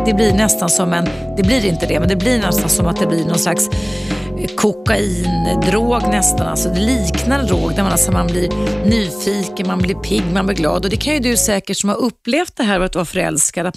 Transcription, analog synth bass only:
Already playing: A1
1.06 E1
1.82 G#1
2.42 G#1
3.73 F#1
4.86 A1
6.75 C#2
7.52 G#1
8.50 G#1
9.80 A1
10.02 A1
10.94 A1

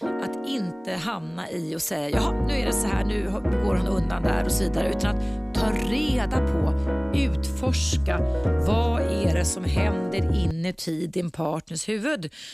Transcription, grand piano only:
0.01 A#3 C#4 D#4 F#4
0.05 A#4
2.13 G#3 B3 D#4 F#4 A#4
2.65 G#3 B3 D#4 F#4 A#4
3.44 G#3 B3 D#4 F#4 A#4
3.53 B4
4.23 G#3 B3 D#4 F#4 B4
4.76 G#3 B3 D#4 F#4 C#5
5.55 G#3 B3 D#4 F#4 A#4
6.34 G#3 C#4 D#4 E4 B4
6.86 G#3 C#4 D#4 E4 B4
8.08 F#4 D#5
8.19 E4 C#5
8.34 D#4 B4
8.44 A#3 C#4 D#4 F#4 A#4
8.97 A#3 C#4 D#4 F#4 C#5
9.76 A#3 C#4 D#4 F#4 A#4

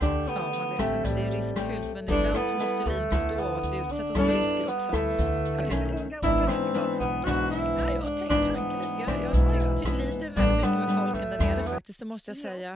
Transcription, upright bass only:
0.01 D2
0.79 A1
1.05 A1
1.56 A1
2.08 G1
2.86 D2
3.12 D2
3.63 D2
4.15 G1
4.93 D2
5.19 D2
5.70 B1
6.23 G#1
7.00 B1
7.26 B1
7.78 B1
8.30 G#1
9.07 B1
9.33 B1
9.83 B1
10.37 A1
11.14 E2
11.40 E2

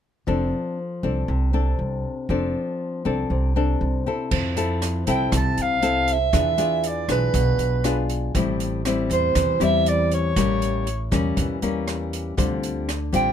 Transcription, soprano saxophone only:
5.10 G5
5.37 A5
5.62 F5
6.13 E5
6.88 D5
7.12 B4
9.13 C5
9.64 E5
9.89 D5
10.14 C#5
13.16 G5

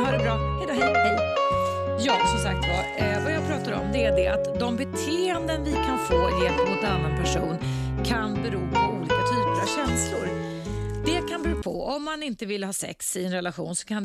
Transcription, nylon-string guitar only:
0.02 G#3
0.40 C#4
0.77 G#4
1.13 C#4
1.50 F#3
1.86 C#4
2.23 F#3
2.60 C#4
2.99 C#3
3.36 F#3
3.75 C#4
4.14 F#3
4.55 F#3
4.93 E4 F#4 A4
5.34 C#3
5.71 E4 F#4 A4
6.09 D3
6.47 C#4 D4 F#4
6.86 A3
7.23 C#4 D4 F#4
7.61 C3
7.97 G#3 C4 F#4
8.35 C3
8.71 G#3 C4 F#4
9.09 A3
9.46 E4 C#5
9.86 E3
10.25 E4 A4 C#5
10.65 G#3
11.04 D4 G#4 B4
11.44 G#3

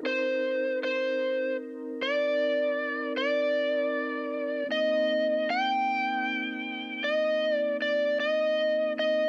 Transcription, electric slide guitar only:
0.06 C5
0.84 C5
2.02 D5
3.17 D5
4.72 D#5
5.50 G5
7.04 D#5
7.54 D5
7.82 D5
8.20 D#5
8.99 D#5

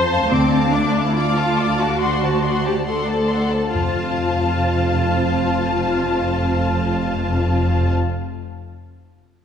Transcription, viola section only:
Already playing: C5
0.30 C4
0.72 D4
1.06 E4
1.16 F4
1.79 F#4
2.67 G4
2.88 A4
3.75 F4

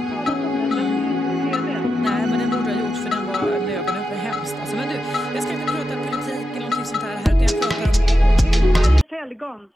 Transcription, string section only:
Already playing: G#4
0.04 E3 A3 F#4
1.84 G#4
3.65 D3 B3
7.26 A3 G#4

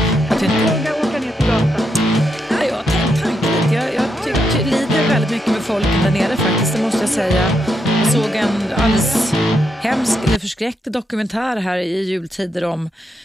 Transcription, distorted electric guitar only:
0.48 A2 E3 A3
1.40 A2 E3 A3
1.95 A2 E3 A3
2.87 A2 E3 A3
3.42 A2 E3 A3
4.35 A2 E3 A3
4.90 A2 E3 A3
5.84 A2 E3 A3
6.39 A2 E3 A3
7.31 A2 E3 A3
7.86 A2 E3 A3
8.78 A2 E3 A3
9.33 A2 E3 A3
10.27 A2 E3

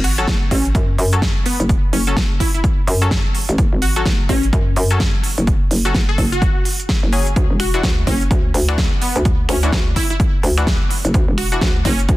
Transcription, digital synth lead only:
0.04 F#4
0.18 F#4
0.51 C#4
1.46 B3
1.93 C#4
2.07 C#4
2.40 E4
2.55 E4
3.82 F#4
3.96 F#4
4.29 C#4
5.85 F#4
6.09 A4
6.32 F#4
7.60 F#4
7.74 F#4
8.07 C#4
9.02 B3
9.49 C#4
9.63 C#4
9.96 E4
10.10 E4
11.38 F#4
11.52 F#4
11.85 C#4

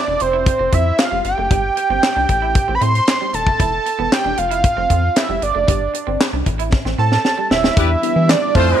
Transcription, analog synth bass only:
0.08 E1
0.21 F1
0.60 F1
0.73 F2
1.12 F1
1.25 G1
1.38 F#1
1.51 G1
1.90 G1
2.16 C2
2.29 A1
2.69 A1
2.81 A2
3.33 D#1
3.60 E1
3.99 E1
4.25 E1
4.38 F1
4.77 F1
4.90 F2
5.29 F1
5.42 G1
5.55 F#1
5.68 G1
6.07 G1
6.33 C2
6.47 A1
6.85 A1
6.98 A2
7.51 D#1
7.77 E2
8.16 E3
8.55 F2

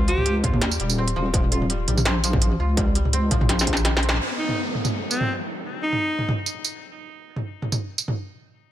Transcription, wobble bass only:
Already playing: C#2
0.44 D#2
0.80 D#1
1.16 D#1
1.34 D#1
1.88 A#1
2.60 C#2
3.31 A#1

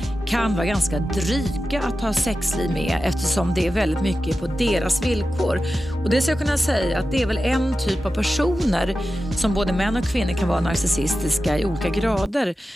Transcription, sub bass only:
Already playing: G#1
0.74 G#1
1.10 C2
1.46 F1
2.88 C2
4.32 G1
5.03 D#2
6.46 D#2
6.82 G1
7.17 C2
8.60 F1
10.03 C2
10.74 G#1
12.17 G#1

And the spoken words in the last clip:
kan vara ganska dryga att ha sexliv med eftersom det är väldigt mycket på deras villkor. Och Det ska jag kunna säga att det är väl en typ av personer som både män och kvinnor kan vara narcissistiska i olika grader